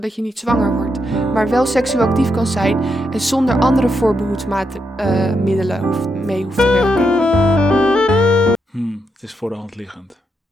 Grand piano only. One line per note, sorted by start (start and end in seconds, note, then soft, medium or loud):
0.48 2.00 C2 soft
0.48 1.10 C3 soft
0.48 2.02 B3 soft
0.52 1.13 D4 soft
0.52 2.01 E4 soft
1.11 2.00 C3 soft
1.11 2.01 G3 soft
1.11 2.02 C4 soft
1.11 2.03 D4 soft
1.51 1.70 G4 soft
1.65 1.87 B4 soft
1.77 1.96 C5 soft
1.89 2.08 D5 soft
2.01 3.53 F2 soft
2.01 2.61 C3 soft
2.01 3.53 A3 soft
2.01 2.64 E4 soft
2.01 3.54 G4 medium
2.62 3.49 C3 soft
2.62 3.52 F3 soft
2.62 3.53 D4 soft
2.62 3.54 E4 soft
3.48 5.02 C2 medium
3.48 5.04 C3 soft
3.53 5.05 B3 soft
3.53 5.07 D4 soft
3.59 5.08 E4 medium
5.04 6.56 G2 soft
5.04 6.57 D3 soft
5.04 6.58 A3 soft
5.08 6.59 F3 soft
5.08 5.80 C4 soft
5.81 6.57 E3 soft
5.81 6.57 C4 soft
5.81 6.58 D4 soft
5.81 6.58 G4 soft
6.57 6.90 C2 medium
6.95 7.21 B3 soft
6.95 7.21 C4 soft
6.95 7.21 D4 soft
6.95 7.21 E4 soft
7.33 7.65 G1 medium
7.70 7.96 B3 medium
7.70 7.96 C4 soft
7.70 7.96 D4 soft
7.70 7.96 E4 medium
8.08 8.41 G2 medium
8.46 8.55 G3 soft
8.46 8.55 A#3 soft
8.46 8.55 F4 medium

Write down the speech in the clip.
dat je niet zwanger wordt. Mhm. Maar wel seksueel actief kan zijn en zonder andere voorbehoedsmiddelen hoeft, mee hoeft te werken. Werken. Hmm, het is voor de hand liggend.